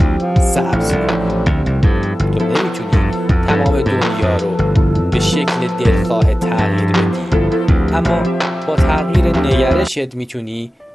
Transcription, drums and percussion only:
0.00 kick, closed hi-hat
0.20 closed hi-hat
0.36 kick, closed hi-hat
0.57 closed hi-hat
0.73 closed hi-hat
0.93 closed hi-hat
1.10 clap, closed hi-hat
1.30 closed hi-hat
1.46 kick, closed hi-hat
1.66 closed hi-hat
1.83 kick, closed hi-hat
2.03 closed hi-hat
2.20 closed hi-hat
2.40 closed hi-hat
2.56 clap, closed hi-hat
2.76 closed hi-hat
2.93 kick, closed hi-hat
3.13 closed hi-hat
3.29 kick, closed hi-hat
3.49 clap, closed hi-hat
3.66 kick, closed hi-hat
3.86 closed hi-hat
4.03 clap, closed hi-hat
4.22 closed hi-hat
4.39 closed hi-hat
4.59 closed hi-hat
4.76 kick, closed hi-hat
4.95 closed hi-hat
5.12 closed hi-hat
5.32 closed hi-hat
5.49 clap, closed hi-hat
5.69 closed hi-hat
5.85 kick, closed hi-hat
6.05 closed hi-hat
6.22 kick, closed hi-hat
6.42 closed hi-hat
6.58 closed hi-hat
6.78 closed hi-hat
6.95 clap, closed hi-hat
7.15 closed hi-hat
7.31 kick, closed hi-hat
7.51 closed hi-hat
7.68 kick, closed hi-hat
7.88 closed hi-hat
8.05 closed hi-hat
8.25 closed hi-hat
8.41 clap, closed hi-hat
8.61 closed hi-hat
8.78 kick, closed hi-hat
8.98 closed hi-hat
9.14 kick, closed hi-hat
9.35 clap, closed hi-hat
9.51 kick, closed hi-hat
9.71 closed hi-hat

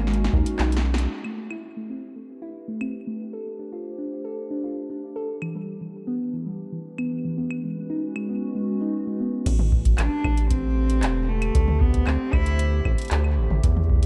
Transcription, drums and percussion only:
0.07 snare
0.14 closed hi-hat
0.24 snare
0.33 kick
0.46 closed hi-hat
0.59 snare, clap
0.72 closed hi-hat
0.77 snare
0.94 snare
0.98 closed hi-hat
1.24 claves
1.51 claves
2.81 claves
5.42 claves
6.98 claves
7.51 claves
8.16 claves
9.46 kick, closed hi-hat, crash
9.59 high tom
9.72 kick
9.85 kick, closed hi-hat
9.98 clap, closed hi-hat, claves
10.24 kick, claves
10.37 closed hi-hat
10.51 kick, closed hi-hat
10.90 closed hi-hat
11.03 clap, closed hi-hat
11.42 closed hi-hat, claves
11.55 kick, closed hi-hat
11.68 high tom
11.81 kick
11.94 kick, closed hi-hat
12.07 clap, claves
12.33 kick, claves
12.46 closed hi-hat
12.59 closed hi-hat
12.85 kick, claves
12.98 closed hi-hat
13.02 closed hi-hat
13.05 closed hi-hat
13.08 clap, closed hi-hat
13.11 closed hi-hat
13.24 claves
13.51 high tom
13.64 kick, closed hi-hat
13.77 high tom
13.90 kick
13.96 kick

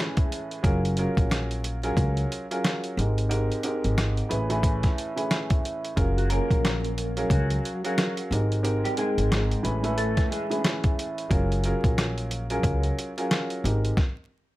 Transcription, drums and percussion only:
0.17 kick, closed hi-hat
0.32 closed hi-hat
0.51 closed hi-hat
0.64 kick, closed hi-hat
0.85 closed hi-hat
0.97 closed hi-hat
1.17 kick, closed hi-hat
1.31 cross-stick, snare, closed hi-hat
1.51 closed hi-hat
1.64 closed hi-hat
1.83 closed hi-hat
1.97 kick, closed hi-hat
2.17 closed hi-hat
2.32 closed hi-hat
2.51 closed hi-hat
2.64 cross-stick, snare, closed hi-hat
2.84 closed hi-hat
2.99 closed hi-hat
3.18 closed hi-hat
3.31 closed hi-hat
3.52 closed hi-hat
3.63 closed hi-hat
3.84 closed hi-hat
3.98 cross-stick, snare, closed hi-hat
4.17 closed hi-hat
4.31 closed hi-hat
4.50 closed hi-hat
4.63 kick, closed hi-hat
4.83 kick, snare, closed hi-hat
4.98 closed hi-hat
5.18 closed hi-hat
5.31 cross-stick, snare, closed hi-hat
5.50 kick, closed hi-hat
5.65 closed hi-hat
5.84 closed hi-hat
5.97 kick, closed hi-hat
6.18 closed hi-hat
6.30 closed hi-hat
6.51 kick, closed hi-hat
6.65 cross-stick, snare, closed hi-hat
6.85 closed hi-hat
6.98 closed hi-hat
7.17 closed hi-hat
7.30 kick, closed hi-hat
7.50 closed hi-hat
7.65 closed hi-hat
7.85 closed hi-hat
7.98 cross-stick, snare, closed hi-hat
8.17 closed hi-hat
8.32 closed hi-hat
8.52 closed hi-hat
8.65 closed hi-hat
8.85 closed hi-hat
8.97 closed hi-hat
9.18 closed hi-hat
9.32 cross-stick, snare, closed hi-hat
9.51 closed hi-hat
9.65 closed hi-hat
9.84 closed hi-hat
9.98 closed hi-hat
10.17 kick, snare, closed hi-hat
10.32 closed hi-hat
10.51 closed hi-hat
10.64 cross-stick, snare, closed hi-hat
10.84 kick, closed hi-hat
10.99 closed hi-hat
11.18 closed hi-hat
11.31 kick, closed hi-hat
11.52 closed hi-hat
11.64 closed hi-hat
11.84 kick, closed hi-hat
11.98 cross-stick, snare, closed hi-hat
12.18 closed hi-hat
12.31 closed hi-hat
12.50 closed hi-hat
12.63 kick, closed hi-hat
12.83 closed hi-hat
12.99 closed hi-hat
13.18 closed hi-hat
13.31 cross-stick, snare, closed hi-hat
13.50 closed hi-hat
13.65 closed hi-hat
13.85 closed hi-hat
13.97 kick, snare

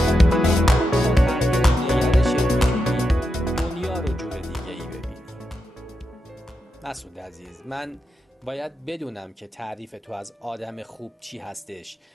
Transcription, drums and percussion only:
0.08 closed hi-hat
0.20 kick, closed hi-hat
0.31 closed hi-hat
0.44 open hi-hat
0.56 closed hi-hat
0.68 kick, clap, closed hi-hat
0.93 open hi-hat
1.04 closed hi-hat
1.17 kick, closed hi-hat
1.28 closed hi-hat
1.41 closed hi-hat
1.53 closed hi-hat
1.65 kick, clap, closed hi-hat
1.77 closed hi-hat
1.89 closed hi-hat
2.01 closed hi-hat
2.14 kick, closed hi-hat
2.38 closed hi-hat
2.50 closed hi-hat
2.62 kick, clap, closed hi-hat
2.86 closed hi-hat
2.99 closed hi-hat
3.10 kick, closed hi-hat
3.22 closed hi-hat
3.34 closed hi-hat
3.47 closed hi-hat
3.59 kick, clap, closed hi-hat
3.71 closed hi-hat
3.84 closed hi-hat
3.95 closed hi-hat
4.07 kick, closed hi-hat
4.31 closed hi-hat
4.43 closed hi-hat
4.55 kick, clap, closed hi-hat
4.80 closed hi-hat
4.92 closed hi-hat
5.03 kick, closed hi-hat
5.16 closed hi-hat
5.28 closed hi-hat
5.40 closed hi-hat
5.51 kick, clap, closed hi-hat
5.64 closed hi-hat
5.77 closed hi-hat
5.89 closed hi-hat
6.01 kick, closed hi-hat
6.25 closed hi-hat
6.37 closed hi-hat
6.49 kick, clap, closed hi-hat
6.74 closed hi-hat
6.85 closed hi-hat
6.97 kick, closed hi-hat
7.09 closed hi-hat
7.22 closed hi-hat
7.33 closed hi-hat
7.46 kick, clap, closed hi-hat
7.58 closed hi-hat
7.70 closed hi-hat
7.82 closed hi-hat
7.94 kick, closed hi-hat
8.06 closed hi-hat
8.18 closed hi-hat
8.31 closed hi-hat
8.43 kick, clap, closed hi-hat
8.55 closed hi-hat
8.66 closed hi-hat
8.79 closed hi-hat

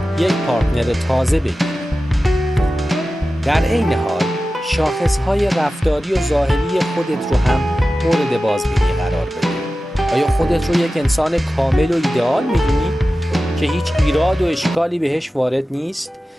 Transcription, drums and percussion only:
0.18 ride
0.28 snare, hi-hat pedal, ride
0.61 kick
0.82 ride
0.94 ride
1.28 kick
1.48 snare, ride
1.60 snare, hi-hat pedal, ride
2.11 kick, snare, ride
2.25 kick, ride
2.57 kick
2.79 ride
2.89 snare, hi-hat pedal, ride
3.43 ride
3.55 kick, ride
3.89 snare
4.09 ride
4.20 snare, hi-hat pedal, ride
4.74 snare, ride
4.86 ride
5.06 kick
5.39 ride
5.50 snare, hi-hat pedal, ride
5.82 kick
6.04 ride
6.15 ride
6.49 kick, snare
6.69 ride
6.80 snare, hi-hat pedal, ride
7.33 kick, snare, ride
7.46 kick, ride
7.79 kick
8.00 ride
8.11 snare, hi-hat pedal, ride
8.65 ride
8.76 kick, ride
9.11 snare
9.31 ride
9.42 snare, hi-hat pedal, ride
9.96 snare, ride
10.09 ride
10.28 kick
10.62 ride
10.73 snare, hi-hat pedal, ride
11.05 kick
11.26 ride
11.38 ride
11.72 kick
11.92 snare, ride
12.03 snare, hi-hat pedal, ride
12.55 kick, snare, ride
12.68 kick, ride
13.01 kick
13.22 ride
13.33 snare, hi-hat pedal, ride
13.87 ride
13.99 kick, ride
14.33 snare
14.53 ride
14.64 snare, hi-hat pedal, ride

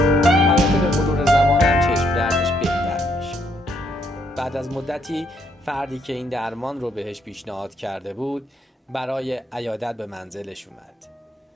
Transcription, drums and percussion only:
0.23 closed hi-hat
0.58 kick, snare, closed hi-hat
0.93 closed hi-hat
1.27 closed hi-hat
1.60 kick, closed hi-hat
1.96 closed hi-hat
2.30 closed hi-hat
2.64 kick, snare, closed hi-hat
2.99 closed hi-hat
3.33 closed hi-hat
3.68 kick, closed hi-hat
4.03 closed hi-hat
4.36 closed hi-hat
4.71 kick, snare, closed hi-hat
5.06 closed hi-hat
5.40 closed hi-hat
5.74 kick, high tom
5.92 kick
6.27 mid tom
6.44 snare
6.78 kick, snare
6.95 snare
7.29 kick
7.46 kick
7.64 snare

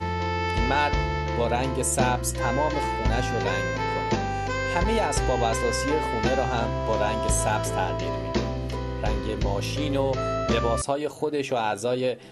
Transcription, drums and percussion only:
0.22 ride
0.57 kick, ride
0.93 kick, ride
1.28 ride
1.64 ride
1.99 snare, ride
2.35 ride
2.70 ride
3.05 kick, ride
3.40 ride
3.76 ride
4.11 snare, ride
4.47 ride
4.81 kick, ride
5.17 kick, ride
5.53 ride
5.88 ride
6.23 snare, ride
6.58 ride
6.93 ride
7.28 kick, ride
7.63 ride
7.99 ride
8.34 snare, ride
8.70 ride
9.05 kick, snare, ride
9.41 kick, ride
9.77 ride
10.13 ride
10.49 snare, ride

